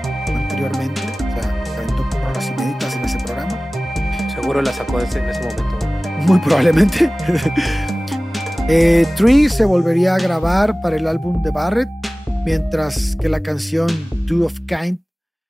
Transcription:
Already playing: 808-style bass D#2, synth pluck D#3 C4, accordion G3 D#4 C5 D#5
0.04 synth pluck C3, flute G5, closed hi-hat
0.10 808-style bass C2
0.27 808-style bass G2, synth pluck D#3, kick, closed hi-hat
0.50 synth pluck G3, cross-stick, closed hi-hat
0.73 synth pluck C4, closed hi-hat
0.96 flute G5, snare, clap, closed hi-hat
1.02 closed hi-hat
1.08 cross-stick, closed hi-hat
1.14 closed hi-hat
1.19 808-style bass C2, synth pluck C4, flute F5, kick, closed hi-hat
1.42 808-style bass C2, flute D#5, kick, closed hi-hat
1.65 synth pluck D#3, open hi-hat
1.88 808-style bass C2, synth pluck C3, flute C6, kick, closed hi-hat
2.12 808-style bass C3, synth pluck D#3, flute F5, kick, closed hi-hat
2.35 synth pluck G3, flute G5, cross-stick, closed hi-hat
2.58 synth pluck C4, flute G#5, closed hi-hat
2.81 flute G5, snare, clap, closed hi-hat
2.92 cross-stick
3.03 808-style bass C2, synth pluck C4, kick, closed hi-hat
3.12 closed hi-hat
3.19 closed hi-hat
3.27 flute F5, closed hi-hat
3.50 synth pluck D#3, closed hi-hat
3.73 synth pluck C3, 808-style bass C3, accordion D#5, flute G5, closed hi-hat
3.85 808-style bass C2
3.96 808-style bass C2, synth pluck D#3, kick, closed hi-hat
4.19 synth pluck G3, cross-stick, closed hi-hat
4.43 synth pluck C4, closed hi-hat
4.66 flute G5, snare, clap, closed hi-hat
4.77 cross-stick, closed hi-hat
4.88 808-style bass C2, synth pluck C4, flute F5, kick, closed hi-hat
5.00 closed hi-hat
5.12 808-style bass C2, flute D#5, kick, closed hi-hat
5.35 synth pluck D#3, closed hi-hat, open hi-hat
5.42 closed hi-hat
5.50 closed hi-hat
5.58 808-style bass C2, synth pluck C3, accordion G3 D#4 D#5, flute C6, kick, closed hi-hat
5.81 808-style bass G2, synth pluck D#3, flute F5, kick, closed hi-hat
6.04 synth pluck G3, flute G5, cross-stick, closed hi-hat
6.27 synth pluck C4, flute G#5, closed hi-hat
6.50 flute G5, snare, clap, closed hi-hat
6.62 cross-stick
6.73 808-style bass C2, synth pluck C4, kick, closed hi-hat
6.81 closed hi-hat
6.89 closed hi-hat
6.96 flute F5, closed hi-hat
7.19 synth pluck D#3, closed hi-hat
7.31 808-style bass D#2
7.42 synth pluck C3, accordion F5, flute G5, closed hi-hat
7.48 808-style bass C2
7.65 808-style bass G2, synth pluck D#3, kick, closed hi-hat
7.88 synth pluck G3, cross-stick, closed hi-hat
8.12 synth pluck C4, closed hi-hat
8.35 flute G5, snare, clap, closed hi-hat
8.41 closed hi-hat
8.46 cross-stick, closed hi-hat
8.52 closed hi-hat
8.58 808-style bass C2, synth pluck C4, flute F5, kick, closed hi-hat
8.81 808-style bass C2, flute D#5, kick, closed hi-hat
9.04 synth pluck D#3, open hi-hat
9.27 808-style bass C2, flute C6, kick, crash
9.50 808-style bass C3, flute F5, kick
9.73 flute G5
9.96 flute G#5
10.19 flute G5, snare, clap
10.43 808-style bass C2, kick
10.66 flute F5
11.12 808-style bass C3, flute G5
11.23 808-style bass C2
11.35 808-style bass C2, kick
12.04 flute G5, snare, clap
12.27 808-style bass C2, flute F5, kick
12.50 808-style bass C2, flute D#5, kick
12.96 808-style bass C2, kick
13.19 808-style bass G2, kick
13.89 snare, clap
14.12 808-style bass C2, kick
14.69 808-style bass D#2

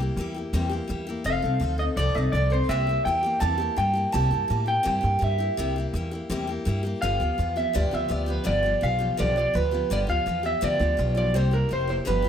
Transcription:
0.00 steel-string acoustic guitar A#3 E4 G4
0.16 upright bass E2, steel-string acoustic guitar G3 A#3 E4
0.21 steel-string acoustic guitar G4
0.34 steel-string acoustic guitar A#3 E4 G4
0.53 upright bass E2, steel-string acoustic guitar C3 G3 A#3 E4 G4
0.69 steel-string acoustic guitar A#3 E4 G4
0.88 upright bass E2, steel-string acoustic guitar G3 A#3 E4 G4
1.07 steel-string acoustic guitar A#3 E4 G4
1.24 upright bass F1, steel-string acoustic guitar F3 C4 D#4 A4, clean electric guitar F5
1.42 upright bass C2, steel-string acoustic guitar C4 D#4 A4
1.60 upright bass D2, steel-string acoustic guitar F3 C4 D#4
1.64 steel-string acoustic guitar A4
1.78 steel-string acoustic guitar C4 D#4 A4, clean electric guitar D#5
1.97 upright bass C2, steel-string acoustic guitar F3 C4 D#4 A4, clean electric guitar D5
2.14 upright bass C2, steel-string acoustic guitar C4 D#4 A4, clean electric guitar D#5
2.32 upright bass C2, steel-string acoustic guitar F3 C4 D#4 A4, clean electric guitar D5
2.50 steel-string acoustic guitar C4 D#4 A4, clean electric guitar C5
2.69 upright bass C2, steel-string acoustic guitar C3 G3 A#3 E4 G4, clean electric guitar E5
2.87 steel-string acoustic guitar A#3 E4 G4
3.05 upright bass E2, steel-string acoustic guitar G3 A#3 E4 G4, clean electric guitar G5
3.23 steel-string acoustic guitar A#3 E4 G4
3.40 upright bass E2, steel-string acoustic guitar C3 G3 A#3 E4 G4, clean electric guitar A5
3.58 steel-string acoustic guitar A#3 E4 G4
3.76 upright bass G2, steel-string acoustic guitar G3 A#3 E4 G4, clean electric guitar G5
3.93 steel-string acoustic guitar A#3 E4 G4
4.12 upright bass C2, steel-string acoustic guitar C3 G3 A#3 E4 G4, clean electric guitar A5
4.31 upright bass G2, steel-string acoustic guitar A#3 E4 G4
4.48 upright bass A2, steel-string acoustic guitar G3 A#3 E4 G4
4.66 steel-string acoustic guitar A#3 E4 G4, clean electric guitar G5
4.83 upright bass G2, steel-string acoustic guitar C3 G3 A#3 E4 G4
4.87 clean electric guitar G5
5.01 upright bass G2, steel-string acoustic guitar E4 G4
5.05 steel-string acoustic guitar A#3
5.19 upright bass G2, steel-string acoustic guitar G3 A#3 E4 G4
5.24 clean electric guitar E5
5.38 steel-string acoustic guitar A#3 E4 G4
5.57 upright bass C2, steel-string acoustic guitar C3 G3 A#3 E4 G4
5.76 steel-string acoustic guitar A#3 E4 G4
5.93 upright bass E2, steel-string acoustic guitar G3 A#3 E4 G4
6.11 steel-string acoustic guitar A#3 E4 G4
6.30 upright bass E2, steel-string acoustic guitar C3 G3 A#3 E4 G4
6.47 steel-string acoustic guitar A#3 E4 G4
6.65 upright bass G2, steel-string acoustic guitar G3 A#3 E4 G4
6.83 steel-string acoustic guitar A#3 E4 G4
7.02 upright bass G1, steel-string acoustic guitar G2 D3 F3 B3 F4 G4, clean electric guitar F5
7.20 upright bass D2, steel-string acoustic guitar F3 B3 F4 G4
7.38 upright bass E2, steel-string acoustic guitar F3 B3 F4 G4
7.56 steel-string acoustic guitar F3 B3 F4 G4, clean electric guitar E5
7.73 upright bass D2, steel-string acoustic guitar G2 D3 F3 B3 F4 G4, clean electric guitar D5
7.91 upright bass D2, steel-string acoustic guitar F3 B3 F4 G4, clean electric guitar E5
8.08 upright bass D2, steel-string acoustic guitar F3 B3 F4 G4, clean electric guitar D5
8.26 steel-string acoustic guitar F3 B3 F4 G4, clean electric guitar B4
8.44 upright bass G1, steel-string acoustic guitar G2 D3 F3 B3 F4 G4, clean electric guitar D5
8.63 steel-string acoustic guitar F3 B3 F4 G4
8.81 upright bass B1, steel-string acoustic guitar F3 B3 F4 G4, clean electric guitar F5
8.99 steel-string acoustic guitar F3 B3 F4 G4
9.17 upright bass B1, steel-string acoustic guitar G2 D3 F3 B3 F4 G4, clean electric guitar D5
9.36 steel-string acoustic guitar F3 B3 F4 G4, clean electric guitar D5
9.54 upright bass D2, steel-string acoustic guitar F3 B3 F4 G4, clean electric guitar B4
9.71 steel-string acoustic guitar F3 B3 F4 G4
9.90 upright bass G1, steel-string acoustic guitar G2 D3 F3 B3 F4 G4, clean electric guitar D5
10.07 upright bass D2, steel-string acoustic guitar F3 B3 F4 G4, clean electric guitar F5
10.26 upright bass E2, steel-string acoustic guitar F3 B3 F4 G4
10.43 steel-string acoustic guitar F3 B3 F4 G4, clean electric guitar E5
10.61 upright bass D2, steel-string acoustic guitar G2 D3 F3 B3 F4 G4, clean electric guitar D5
10.79 upright bass D2, steel-string acoustic guitar F3 B3 F4 G4
10.97 upright bass B1, steel-string acoustic guitar F3 B3 F4 G4
11.15 steel-string acoustic guitar F3 B3 F4 G4, clean electric guitar D5
11.34 upright bass C2, steel-string acoustic guitar C3 G3 A#3 E4 G4, clean electric guitar C5
11.51 steel-string acoustic guitar A#3 E4 G4, clean electric guitar A#4
11.69 upright bass F1, steel-string acoustic guitar G3 A#3 E4 G4
11.73 clean electric guitar C5
11.87 steel-string acoustic guitar A#3 E4 G4, clean electric guitar C5
12.05 upright bass G1, steel-string acoustic guitar G2 D3 F3 B3 F4 G4, clean electric guitar B4
12.22 steel-string acoustic guitar B3 F4 G4

